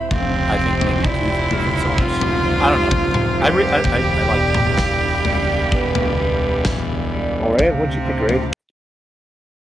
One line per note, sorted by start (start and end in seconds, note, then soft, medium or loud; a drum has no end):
0.00 0.14 G3 medium
0.00 0.10 C4 soft
0.00 0.11 E4 medium
0.00 0.14 G4 medium
0.00 3.81 C5 medium
0.00 0.11 E5 medium
0.11 3.81 F1 medium
0.11 2.45 F2 medium
0.11 1.07 C4 medium
0.11 7.55 G4 medium
0.11 0.58 F5 medium
0.11 1.97 G5 medium
0.11 3.81 C6 medium
0.11 kick medium
0.11 floor tom medium
0.57 2.91 C3 medium
0.57 1.04 C5 medium
0.81 floor tom medium
1.04 2.92 F3 medium
1.04 2.01 E4 medium
1.04 1.51 D5 medium
1.04 kick medium
1.51 2.44 G3 medium
1.51 2.45 F6 medium
1.51 floor tom medium
1.98 3.85 C4 medium
1.98 3.42 F4 medium
1.98 7.56 F5 medium
1.98 kick medium
2.21 floor tom medium
2.45 3.38 G3 medium
2.45 3.37 C5 medium
2.91 3.86 F3 medium
2.91 kick medium
2.91 floor tom medium
3.14 mid tom medium
3.38 3.86 G3 medium
3.38 6.67 G4 medium
3.38 4.32 C5 medium
3.84 7.55 E1 medium
3.84 6.19 E2 medium
3.84 7.56 D5 medium
3.84 7.57 B5 medium
3.84 kick medium
3.84 floor tom medium
4.32 6.66 B2 medium
4.32 5.25 D5 medium
4.54 floor tom medium
4.54 mid tom medium
4.78 6.66 E3 medium
4.78 kick medium
4.78 snare medium
5.25 6.19 G3 medium
5.25 5.72 D5 medium
5.25 floor tom medium
5.72 7.60 B3 medium
5.72 6.66 B4 medium
5.72 kick medium
5.95 floor tom medium
6.20 7.13 G3 medium
6.65 7.60 E3 medium
6.65 kick medium
6.65 snare medium
6.65 floor tom medium
6.65 mid tom medium
7.13 7.60 G3 medium
7.13 7.60 D5 medium
7.59 8.53 D2 medium
7.59 8.53 C3 medium
7.59 8.53 D3 medium
7.59 8.53 D4 medium
7.59 8.53 C5 medium
7.59 8.53 F5 medium
7.59 8.06 F5 medium
7.59 kick medium
7.59 floor tom medium
8.05 8.53 A2 soft
8.05 8.53 C5 medium
8.29 floor tom medium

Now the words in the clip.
I think maybe two different songs. I don't know. I re- I, I I liked it though. All right, what'd you think, Rade?